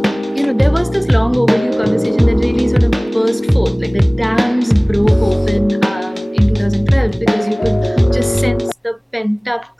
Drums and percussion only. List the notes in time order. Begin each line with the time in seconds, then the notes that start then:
0.04 snare, closed hi-hat
0.23 closed hi-hat
0.38 closed hi-hat
0.60 kick, closed hi-hat
0.76 closed hi-hat
0.94 closed hi-hat
1.10 kick, closed hi-hat
1.34 closed hi-hat
1.48 snare, closed hi-hat
1.72 closed hi-hat
1.86 closed hi-hat
2.04 closed hi-hat
2.19 kick, closed hi-hat
2.42 closed hi-hat
2.59 closed hi-hat
2.76 kick
2.81 closed hi-hat
2.93 snare, closed hi-hat
3.12 closed hi-hat
3.27 closed hi-hat
3.49 kick, closed hi-hat
3.66 closed hi-hat
3.84 closed hi-hat
3.99 kick, closed hi-hat
4.24 closed hi-hat
4.38 snare, closed hi-hat
4.62 closed hi-hat
4.71 kick
4.76 closed hi-hat
4.94 closed hi-hat
5.08 kick, closed hi-hat
5.32 closed hi-hat
5.48 closed hi-hat
5.70 closed hi-hat
5.83 snare, closed hi-hat
6.02 closed hi-hat
6.17 closed hi-hat
6.38 kick, closed hi-hat
6.55 closed hi-hat
6.73 closed hi-hat
6.89 kick, closed hi-hat
7.13 closed hi-hat
7.28 snare, closed hi-hat
7.52 closed hi-hat
7.66 closed hi-hat
7.85 closed hi-hat
7.98 kick, closed hi-hat
8.22 closed hi-hat
8.37 closed hi-hat
8.59 closed hi-hat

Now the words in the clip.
you know there was this long overdue conversation that really sort of burst forth like the dams broke open um, in 2012 because you could just sense the pent up